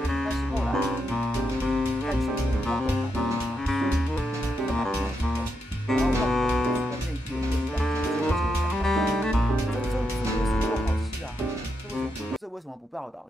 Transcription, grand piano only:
X:1
M:4/4
L:1/8
Q:"Swing" 1/4=233
K:Bbmix
V:1 name="Grand piano"
z4 z [G,C_DF]3 | z2 [A,CDG] z4 z | z [A,CDG]3 z4 | [G,C_DF] z4 [G,CDF] z2 |
z3 [A,CDG] z4 | z4 z [A,CDG]3 | z3 [A,=B,DF] z4 | z6 [B,DEG]2 |
z4 z [=A,DEG]3 | z [A,CDG]3 z4 | z2 [=A,DEG] z4 z | [A,CDFG] z6 [B,C_DFB] |]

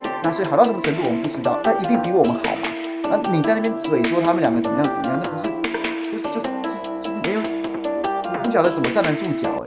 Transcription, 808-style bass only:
X:1
M:4/4
L:1/16
Q:1/4=150
K:Cmix
V:1 name="808-style bass" clef=bass
G,,,8- G,,,2 G,,,2 G,,, G,,,2 B,,, | G,,,3 G,, G,,,2 G,,,4- G,,, z3 G,,,2 | G,,,6 z4 G,,,2 D,, G,,,2 G,, | G,,,2 F,,, B,,, G,,2 B,,,4- B,,, z3 G,,,2 |
C,,8- C,,2 C,,2 C,, C,,2 E,, | C,,3 C, C,,2 C,,4- C,, z3 C,,2 |]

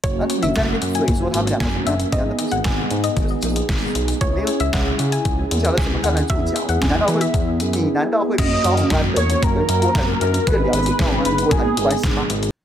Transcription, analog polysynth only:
X:1
M:4/4
L:1/8
Q:1/4=115
K:F#mix
V:1 name="Analog polysynth"
[A,CF]8 | [B,DG]8 | [CEG]8 | B,8 |
F8 | [B,DG]8 |]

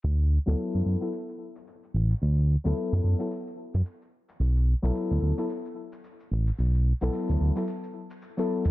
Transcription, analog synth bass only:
X:1
M:4/4
L:1/16
Q:"Swing 16ths" 1/4=110
K:D
V:1 name="Analog synth bass" clef=bass
D,,2 z D,, z F,, F,, z6 z A,,, z | D,,2 z D,, z F,, F,, z4 F,, z4 | B,,,2 z B,,, z D,, D,, z6 z A,,, z | B,,,2 z B,,, z D,, D,, z8 E,, |]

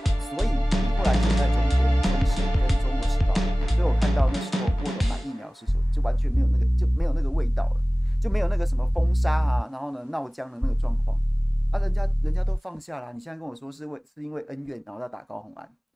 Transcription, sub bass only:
X:1
M:4/4
L:1/8
Q:"Swing 16ths" 1/4=91
K:Ddor
V:1 name="Sub bass" clef=bass
z D,,,2 A,,,2 C,, D,,,2- | D,,, D,,,2 A,,,2 z3 | z E,,,2 B,,,2 D,,, E,,,2- | E,,, E,,,2 B,,,2 z3 |
D,,,6 z2 |]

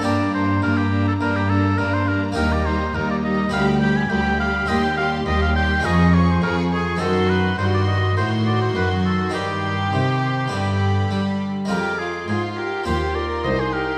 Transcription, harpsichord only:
X:1
M:4/4
L:1/8
Q:1/4=103
K:Gm
V:1 name="Harpsichord"
[B,DG]8 | [K:Cm] [B,EG]4 [=B,G]4 | [CG]4 [A,_DF]4 | [C^D]8 |
[CE]4 [=B,D]4 | [A,CF]4 [CG]4 |]
V:2 name="Harpsichord" clef=bass
G,,2 G,,2 G,,2 G,,2 | [K:Cm] E,,2 E,,2 D,,2 D,,2 | E,,2 E,,2 F,,2 F,,2 | ^F,,2 G,,2 =A,,2 F,,2 |
G,,2 C,2 G,,2 G,2 | F,,2 A,,2 E,,2 C,,2 |]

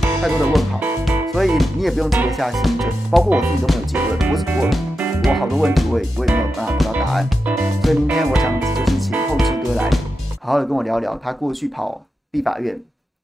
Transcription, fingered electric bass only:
X:1
M:4/4
L:1/16
Q:"Swing 16ths" 1/4=115
K:G
V:1 name="Fingered electric bass" clef=bass
G,,,2 G,,,2 G,,2 z G,,,2 z A,,,2 G,,,2 _A,,,2 | A,,,2 z A,,, z A,,, A,,2 G,,2 E,,2 z D,, E,,, _E,,, | E,,2 E,,2 E,2 z E,,2 z G,,2 E,,2 B,,,2 | C,,2 z C,, z C,, C,2 A,,2 G,,2 C, C,, z F,,, |
G,,,2 G,,,2 G,,2 z G,,,2 z A,,,2 G,,,2 _A,,,2 |]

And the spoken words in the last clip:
太多的问号，所以你也不用急着下新准，包括我自己都没有结论。我我我好多问题，我也我也没有办法得到答案。所以明天我想就是请后知哥来好好的跟我聊聊，他过去跑立法院，